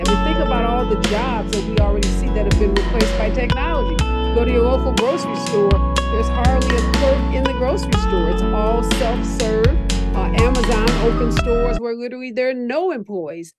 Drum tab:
HH |x-----------x-----x-----x-----x-----x-----------|x-----------x-----x-----x-----x-x-x-x-----------|x-----------x-----x-----x-----x-x-x-x-----------|
SD |------------o--------------------r--o-----------|------------o--------------------r--o-----------|------------o--------------------r--o-----------|
BD |---------------------o--------o-----------o-----|o--------------------o--------o-----------------|o--------------------o--------o-----------o-----|